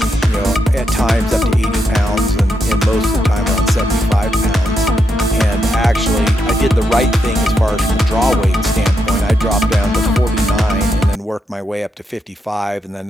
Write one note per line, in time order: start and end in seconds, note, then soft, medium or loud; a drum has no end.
0.00 0.08 A1 loud
0.00 11.15 A3 medium
0.00 0.08 A3 medium
0.00 6.73 E4 medium
0.00 clap soft
0.00 open hi-hat loud
0.00 high woodblock medium
0.12 0.19 A1 medium
0.12 closed hi-hat medium
0.23 0.27 E4 medium
0.23 kick loud
0.23 clap loud
0.23 closed hi-hat medium
0.34 0.41 A1 medium
0.34 0.38 A3 medium
0.34 11.15 E4 medium
0.34 11.15 E5 medium
0.34 closed hi-hat medium
0.34 high woodblock soft
0.45 0.52 A1 loud
0.45 0.54 A#3 loud
0.45 open hi-hat loud
0.56 0.62 A1 medium
0.56 closed hi-hat medium
0.56 high woodblock medium
0.66 0.70 A#3 medium
0.66 kick loud
0.66 closed hi-hat medium
0.77 0.84 G1 medium
0.77 0.84 A3 medium
0.77 closed hi-hat medium
0.88 0.95 A1 loud
0.88 open hi-hat loud
0.88 high woodblock soft
0.99 1.06 A1 medium
0.99 1.03 A3 loud
0.99 closed hi-hat medium
1.10 1.13 E4 medium
1.10 kick loud
1.10 clap loud
1.10 closed hi-hat medium
1.10 high woodblock medium
1.20 1.27 A1 medium
1.20 1.30 A3 loud
1.20 closed hi-hat medium
1.30 1.38 A1 medium
1.30 1.43 E4 medium
1.30 4.78 A5 medium
1.30 open hi-hat loud
1.42 1.49 A1 medium
1.42 1.51 A3 medium
1.42 closed hi-hat medium
1.42 high woodblock soft
1.53 1.57 A3 medium
1.53 kick loud
1.53 closed hi-hat medium
1.63 1.70 A1 medium
1.63 1.76 A#3 medium
1.63 closed hi-hat medium
1.63 high woodblock medium
1.74 1.81 A1 loud
1.74 1.81 A3 medium
1.74 clap soft
1.74 open hi-hat loud
1.85 1.92 A1 medium
1.85 closed hi-hat medium
1.96 2.00 E4 medium
1.96 kick loud
1.96 clap loud
1.96 closed hi-hat medium
1.96 high woodblock soft
2.07 2.13 A1 medium
2.07 2.10 A3 medium
2.07 closed hi-hat medium
2.17 2.24 A1 loud
2.17 2.27 A#3 loud
2.17 open hi-hat loud
2.17 high woodblock medium
2.28 2.35 A1 medium
2.28 closed hi-hat medium
2.39 2.43 A#3 medium
2.39 kick loud
2.39 closed hi-hat medium
2.50 2.57 G1 medium
2.50 2.56 A3 medium
2.50 closed hi-hat medium
2.50 high woodblock soft
2.61 2.67 A1 loud
2.61 open hi-hat loud
2.71 2.78 A1 medium
2.71 2.75 A3 loud
2.71 closed hi-hat medium
2.71 high woodblock medium
2.82 2.86 E4 medium
2.82 kick loud
2.82 clap loud
2.82 closed hi-hat medium
2.93 3.00 A1 medium
2.93 3.03 A3 loud
2.93 closed hi-hat medium
3.04 3.11 A1 loud
3.04 3.16 E4 medium
3.04 open hi-hat loud
3.04 high woodblock soft
3.15 3.21 A1 medium
3.15 3.24 A3 medium
3.15 closed hi-hat medium
3.25 3.29 A3 medium
3.25 kick loud
3.25 closed hi-hat medium
3.25 high woodblock medium
3.36 3.43 A1 medium
3.36 3.48 A#3 medium
3.36 closed hi-hat medium
3.47 3.54 A1 loud
3.47 3.53 A3 medium
3.47 clap soft
3.47 open hi-hat loud
3.58 3.65 A1 medium
3.58 closed hi-hat medium
3.58 high woodblock soft
3.69 3.72 E4 medium
3.69 kick loud
3.69 clap loud
3.69 closed hi-hat medium
3.79 3.86 A1 medium
3.79 3.83 A3 medium
3.79 closed hi-hat medium
3.79 high woodblock medium
3.90 3.97 A1 loud
3.90 4.00 A#3 loud
3.90 open hi-hat loud
4.01 4.08 A1 medium
4.01 closed hi-hat medium
4.12 4.16 A#3 medium
4.12 kick loud
4.12 closed hi-hat medium
4.12 high woodblock soft
4.22 4.29 G1 medium
4.22 4.29 A3 medium
4.22 closed hi-hat medium
4.33 4.40 A1 loud
4.33 open hi-hat loud
4.33 high woodblock medium
4.44 4.51 A1 medium
4.44 4.48 A3 loud
4.44 closed hi-hat medium
4.55 4.59 E4 medium
4.55 kick loud
4.55 clap loud
4.55 closed hi-hat medium
4.66 4.72 A1 medium
4.66 4.75 A3 loud
4.66 closed hi-hat medium
4.66 high woodblock soft
4.76 4.83 A1 loud
4.76 4.89 E4 medium
4.76 8.23 G5 loud
4.76 open hi-hat loud
4.87 4.94 A1 medium
4.87 4.97 A3 medium
4.87 closed hi-hat medium
4.87 high woodblock medium
4.98 5.02 A3 medium
4.98 kick loud
4.98 closed hi-hat medium
5.09 5.16 A1 medium
5.09 5.21 A#3 medium
5.09 closed hi-hat medium
5.20 5.26 A1 loud
5.20 5.26 A3 medium
5.20 clap soft
5.20 open hi-hat loud
5.20 high woodblock soft
5.30 5.37 A1 medium
5.30 open hi-hat medium
5.41 5.45 E4 medium
5.41 kick loud
5.41 clap loud
5.41 high woodblock medium
5.52 5.59 A1 medium
5.52 5.56 A3 medium
5.52 closed hi-hat medium
5.63 5.70 A1 loud
5.63 5.72 A#3 loud
5.63 open hi-hat loud
5.74 5.80 A1 medium
5.74 closed hi-hat medium
5.74 high woodblock soft
5.84 5.88 A#3 medium
5.84 kick loud
5.84 closed hi-hat medium
5.95 6.02 G1 medium
5.95 6.02 A3 medium
5.95 closed hi-hat medium
5.95 high woodblock medium
6.06 6.13 A1 loud
6.06 6.16 C#4 medium
6.06 open hi-hat loud
6.17 6.24 A1 medium
6.17 6.26 A#3 medium
6.17 closed hi-hat medium
6.28 6.31 A#3 loud
6.28 kick loud
6.28 clap loud
6.28 closed hi-hat medium
6.28 high woodblock soft
6.38 6.45 A1 medium
6.38 6.51 E4 loud
6.38 closed hi-hat medium
6.38 zap medium
6.49 6.56 A1 loud
6.49 6.53 A3 medium
6.49 open hi-hat loud
6.49 high woodblock medium
6.60 6.67 A1 medium
6.60 6.66 A3 medium
6.60 closed hi-hat medium
6.71 6.75 A3 medium
6.71 11.15 D4 medium
6.71 kick loud
6.71 closed hi-hat medium
6.71 high woodblock soft
6.81 6.88 A1 medium
6.81 6.88 A3 loud
6.81 closed hi-hat medium
6.92 6.99 A1 loud
6.92 6.99 A3 medium
6.92 clap soft
6.92 open hi-hat loud
6.92 high woodblock medium
7.03 7.10 A1 medium
7.03 closed hi-hat medium
7.14 7.18 E4 medium
7.14 kick loud
7.14 clap loud
7.14 closed hi-hat medium
7.25 7.31 A1 medium
7.25 7.28 A3 medium
7.25 closed hi-hat medium
7.25 high woodblock soft
7.35 7.42 A1 loud
7.35 7.45 A#3 loud
7.35 open hi-hat loud
7.46 7.53 A1 medium
7.46 closed hi-hat medium
7.46 high woodblock medium
7.57 7.61 A#3 medium
7.57 kick loud
7.57 closed hi-hat medium
7.68 7.75 G1 medium
7.68 7.74 A3 medium
7.68 closed hi-hat medium
7.79 7.85 A1 loud
7.79 open hi-hat loud
7.79 high woodblock soft
7.89 7.96 A1 medium
7.89 7.93 A3 loud
7.89 closed hi-hat medium
8.00 8.04 E4 medium
8.00 kick loud
8.00 clap loud
8.00 closed hi-hat medium
8.00 high woodblock medium
8.11 8.18 A1 medium
8.11 8.21 A3 loud
8.11 closed hi-hat medium
8.21 8.29 A1 loud
8.21 8.34 E4 medium
8.21 11.15 A5 medium
8.21 open hi-hat loud
8.33 8.39 A1 medium
8.33 8.42 A3 medium
8.33 closed hi-hat medium
8.33 high woodblock soft
8.43 8.47 A3 medium
8.43 kick loud
8.43 closed hi-hat medium
8.54 8.61 A1 medium
8.54 8.61 A3 loud
8.54 closed hi-hat medium
8.54 high woodblock medium
8.65 8.72 A1 loud
8.65 8.71 A3 medium
8.65 clap soft
8.65 open hi-hat loud
8.76 8.83 A1 medium
8.76 closed hi-hat medium
8.86 8.90 E4 medium
8.86 kick loud
8.86 clap loud
8.86 closed hi-hat medium
8.86 high woodblock soft
8.97 9.04 A1 medium
8.97 9.01 A3 medium
8.97 closed hi-hat medium
9.08 9.15 A1 loud
9.08 9.18 A#3 loud
9.08 open hi-hat loud
9.08 high woodblock medium
9.19 9.26 A1 medium
9.19 closed hi-hat medium
9.30 9.34 A#3 medium
9.30 kick loud
9.30 closed hi-hat medium
9.40 9.47 G1 medium
9.40 9.47 A3 medium
9.40 closed hi-hat medium
9.40 high woodblock soft
9.51 9.58 A1 loud
9.51 open hi-hat loud
9.62 9.69 A1 medium
9.62 9.66 A3 loud
9.62 high woodblock medium
9.73 9.77 E4 medium
9.73 kick loud
9.73 clap loud
9.73 closed hi-hat medium
9.84 9.90 A1 medium
9.84 9.93 A3 loud
9.84 closed hi-hat medium
9.94 10.01 A1 loud
9.94 10.07 E4 medium
9.94 open hi-hat loud
9.94 high woodblock soft
10.05 10.12 A1 medium
10.05 10.15 A3 medium
10.05 closed hi-hat medium
10.16 10.20 A3 medium
10.16 kick loud
10.16 closed hi-hat medium
10.16 high woodblock medium
10.27 10.34 A1 medium
10.27 10.33 A3 loud
10.27 closed hi-hat medium
10.38 10.44 A1 loud
10.38 10.44 A3 medium
10.38 clap soft
10.38 open hi-hat loud
10.48 10.55 A1 medium
10.48 closed hi-hat medium
10.48 high woodblock soft
10.59 10.63 E4 medium
10.59 kick loud
10.59 clap loud
10.59 closed hi-hat medium
10.70 10.77 A1 medium
10.70 10.74 A3 medium
10.70 closed hi-hat medium
10.70 high woodblock medium
10.81 10.88 A1 loud
10.81 10.90 A#3 loud
10.81 open hi-hat loud
10.92 10.98 A1 medium
10.92 closed hi-hat medium
11.02 11.06 A#3 medium
11.02 kick loud
11.02 closed hi-hat medium
11.02 high woodblock soft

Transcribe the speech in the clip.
you know, at times up to 80 pounds, and and most of the time around 75 pounds. And actually, I did the right thing as far as from a draw weight standpoint. I dropped down to 49 and then worked my way up to 55, and then